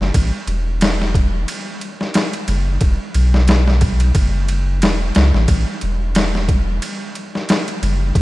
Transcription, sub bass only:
Already playing: F#1
0.15 A1
0.47 E1
2.48 F#1
2.81 E1
3.15 B1
4.15 F#1
4.82 E1
5.16 C#2
5.34 A1
5.49 A1
5.83 E1
7.82 F#1
8.15 E1

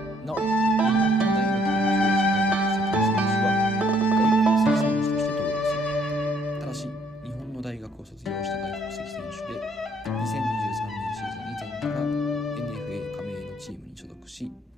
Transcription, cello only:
Already playing: D3
0.36 A3
1.24 G3
2.93 A3
3.13 G3
3.80 A3
4.65 D3
4.81 D3

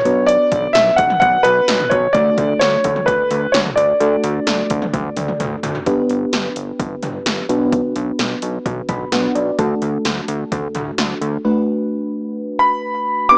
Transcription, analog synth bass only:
0.05 B1
0.52 B1
0.75 B1
0.99 B1
1.22 B1
1.45 B1
1.68 B1
1.91 B1
2.15 D2
2.38 D2
2.61 D2
2.85 D2
3.08 D2
3.31 D2
3.54 D2
3.77 D2
4.00 D2
4.24 D2
4.47 D2
4.71 D2
4.94 D2
5.17 D2
5.40 D2
5.63 D2
5.86 G1
6.10 G1
6.33 G1
6.56 G1
6.79 G1
7.03 G1
7.26 G1
7.49 B1
7.96 B1
8.19 B1
8.42 B1
8.66 B1
8.89 B1
9.12 B1
9.35 B1
9.59 D2
9.82 D2
10.05 D2
10.28 D2
10.52 D2
10.75 D2
10.98 D2
11.21 D2

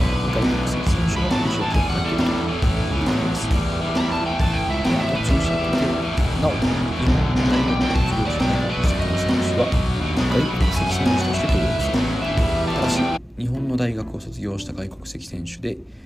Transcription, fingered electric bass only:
0.00 B1
0.86 A1
1.15 C#2
1.31 A1
1.67 A1
1.74 E2
2.62 A1
2.90 C#2
3.06 A1
3.43 A1
3.50 E2
4.39 A1
4.67 C#2
4.85 A1
5.20 A1
5.29 E2
6.17 E1
6.45 G#1
6.63 E1
6.99 E1
7.07 B1
7.95 B1
8.23 D#2
8.40 B1
8.77 B1
8.84 F#2
9.72 B1
10.01 D#2
10.16 B1
10.52 B1
10.61 F#2
11.49 A1
11.79 C#2
11.93 A1
12.30 A1
12.37 E2

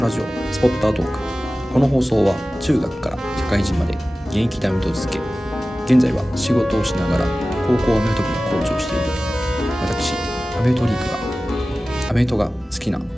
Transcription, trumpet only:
Already playing: D#4
1.01 C4
2.09 C#4
3.18 C4
3.73 A#3
4.26 G#3
6.44 C#4
7.51 E4
8.61 D#4
9.69 F4
10.78 F#4
11.85 D#4

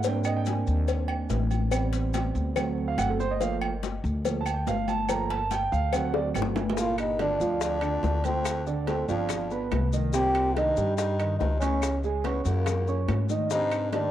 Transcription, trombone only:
6.79 F4
7.00 D#4
7.21 D4
7.63 D4
8.25 C4
8.87 C4
9.08 D4
10.14 G4
10.56 D#4
10.98 D#4
11.39 D#4
11.60 C#4
12.24 B3
12.46 A#3
13.51 D#4
13.92 D4

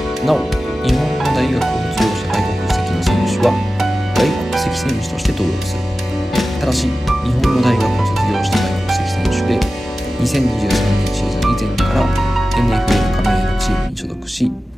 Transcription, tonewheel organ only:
Already playing: D3 A3 B3 F#4
3.08 F#3 B3 D4
7.45 F#3 B3 D#4 G#4
7.78 D3 F#3 B3 D4
11.79 F#3 E4 F#4 C#5

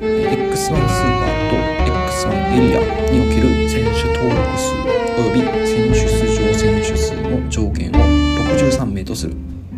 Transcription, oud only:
Already playing: A3
0.23 G3
0.75 F#3
0.81 D#3
0.88 F#3
1.26 D#3
1.34 D#3
1.40 D#3
1.50 D#3
1.58 D#3
1.66 D#3
1.79 F#3
1.86 D#3
1.94 F#3
2.31 G3
2.83 A3
2.99 A3
3.86 A#3
4.30 D4
4.36 C4
4.89 A#3
5.39 A3
5.53 A3
5.92 A3
5.99 A3
6.06 A3
6.12 A3
6.21 A3
6.28 A3
6.36 A3
6.43 A3
6.51 A3
6.59 A3
6.68 A3
6.76 A3
6.84 A3
6.88 A3
6.95 A3
7.02 A3
7.11 A3
7.17 A3
7.24 A3
7.94 D4
8.46 C4
8.55 C4
8.63 C4
8.71 C4

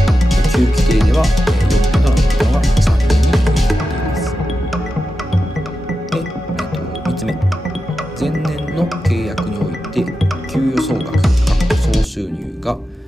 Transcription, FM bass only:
0.31 D#1
0.78 D#1
0.91 D#1
1.24 D#1
1.71 D#1
2.17 D#1
2.64 D#1
2.77 D#1
3.10 C#2
3.57 D#1
4.03 D#1
4.50 D#1
4.63 D#1
4.96 D#1
5.43 D#1
5.89 D#1
6.36 D#1
6.49 D#1
6.82 D#1
7.29 D#1
7.75 D#1
8.22 D#1
8.35 D#1
8.68 D#1
9.15 D#1
9.61 D#1
10.08 D#1
10.21 D#1
10.54 D#2
11.01 D#1
11.47 D#1
11.94 D#1

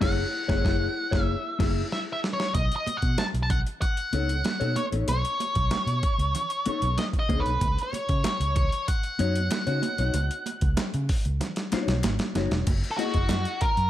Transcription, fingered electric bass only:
0.02 F#1
0.49 F#1
0.65 F#1
1.12 F#1
1.60 F#1
2.55 B1
2.87 muted fingered electric bass stroke
3.03 B2
3.19 muted fingered electric bass stroke
3.34 B1
4.13 C#2
4.61 B2
4.92 A1
5.08 B1
5.56 B1
5.87 B2
6.19 C#2
6.67 muted fingered electric bass stroke
6.82 B1
7.29 C#2
7.46 B1
7.61 C#2
7.93 muted fingered electric bass stroke
8.09 C#3
8.25 muted fingered electric bass stroke
8.40 C#2
9.20 F#2
9.67 C#3
9.99 B1
10.14 C#2
10.62 C#2
10.94 C#3
11.26 C#2
11.73 muted fingered electric bass stroke
11.88 B1
12.04 G#1
12.35 F#1
12.51 E1
12.67 F#1
13.15 F#1
13.30 F#2
13.61 muted fingered electric bass stroke
13.77 F#2

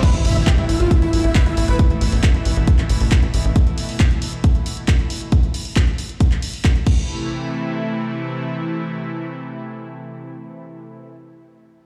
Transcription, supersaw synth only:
0.03 B4
0.14 E4
0.25 E4
0.36 E4
0.46 G4
0.58 E4
0.69 E4
0.80 F4
0.91 E4
1.02 E4
1.13 E4
1.24 E4
1.35 B4
1.46 E4
1.57 E4
1.68 B4

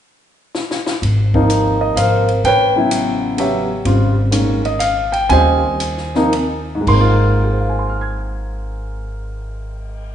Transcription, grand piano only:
1.34 C3 F3 A#3 D#4
1.81 D#5
1.95 C3 F3 A#3 C4 A#4 C5 F5
2.45 B4 C#5 G5
2.76 C#3 F#3 B3 E4
3.37 C#3 F#3 B3 C#4 G4 C#5 E5
3.85 C#3 G3 C4 F4
4.31 A#2 D#3 G#3 C#4
4.66 D#5
4.79 F5
5.12 G5
5.29 C#3 G3 C4 F4 C5 D#5 G#5
6.15 C3 F3 A#3 D#4
6.75 G#2
6.81 G#3
6.88 A#3 C6
6.94 C4
7.01 F4
7.44 G#4
7.52 C5
7.60 F5
7.69 G#5
7.79 C6
7.89 F6
8.01 G#6

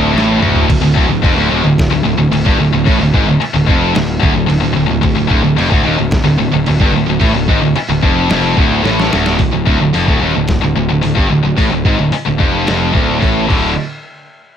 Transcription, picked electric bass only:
Already playing: D1
0.14 A1
0.41 D1
0.70 D1
0.82 D1
0.97 D1
1.09 D1
1.24 F1
1.38 D1
1.52 D#1
1.65 D1
1.91 D1
2.03 D1
2.16 D1
2.29 D1
2.46 G1
2.57 D1
2.72 D1
2.87 A1
2.98 D1
3.14 G#1
3.26 D1
3.39 muted picked electric bass stroke
3.54 D1
3.69 F1
3.95 D1
4.23 D1
4.36 D1
4.49 D1
4.63 D1
4.76 D1
4.88 D1
5.03 D1
5.19 D1
5.30 D1
5.45 D1
5.59 F1
5.72 D1
5.86 D#1
6.00 D1
6.25 D1
6.40 D1
6.53 D1
6.68 D1
6.80 G1
6.95 D1
7.09 D1
7.22 A1
7.35 D1
7.48 G#1
7.63 D1
7.77 muted picked electric bass stroke
7.89 D1
8.03 F1
8.30 F1
8.58 D1
8.84 A1
9.14 D1
9.39 D1
9.53 D1
9.67 D1
9.80 D1
9.95 F1
10.08 D1
10.21 D#1
10.35 D1
10.63 D1
10.76 D1
10.90 D1
11.05 D1
11.17 G1
11.30 D1
11.44 D1
11.58 A1
11.71 D1
11.85 G#1
12.00 D1
12.14 muted picked electric bass stroke
12.27 D1
12.40 F1
12.68 F1
12.94 D1
13.23 A1
13.50 D1

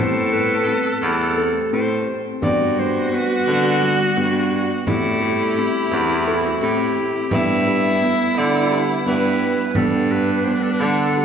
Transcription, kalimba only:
0.00 C4
0.33 A4
0.68 C4
1.38 A4
1.73 C4
2.42 B3
2.78 G3
3.13 B3
3.82 G3
4.17 B3
4.87 C4
5.22 A4
5.58 C4
6.28 A4
6.63 C4
7.33 B3
7.67 G4
8.02 B3
8.71 G4
9.07 B3
9.77 B3
10.12 G4
10.47 B3
11.17 G4

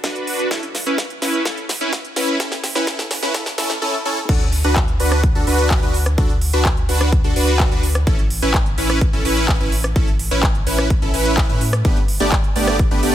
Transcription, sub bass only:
0.04 D2
0.51 A1
0.86 A1
1.22 A1
1.45 A1
1.81 A1
2.16 A1
2.40 A1
2.75 A1
2.87 A1
3.22 A1
3.58 A1
4.29 D2
4.64 D2
5.00 D2
5.35 D2
5.47 D2
5.82 D2
6.18 D2
6.53 D2
6.89 D2
7.24 D2
7.36 D2
7.71 D2
8.07 A1
8.42 A1
8.78 A1
9.13 A1
9.25 A1
9.60 A1
9.96 A1
10.31 A1
10.67 A1
11.02 A1
11.14 A1
11.49 A2
11.85 G1
12.20 G1
12.56 G1
12.91 G1
13.03 G1

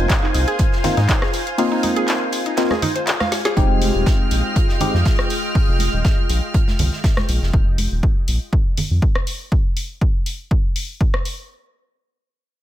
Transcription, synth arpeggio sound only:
0.23 D#4
0.34 D#4
0.48 G#4
0.97 D#4
1.09 D#4
1.22 G#4
1.72 D#4
1.83 D#4
1.96 G#4
2.46 D#4
2.58 D#4
2.71 G#4
2.82 D#4
2.96 C5
3.20 F5
3.45 G#4

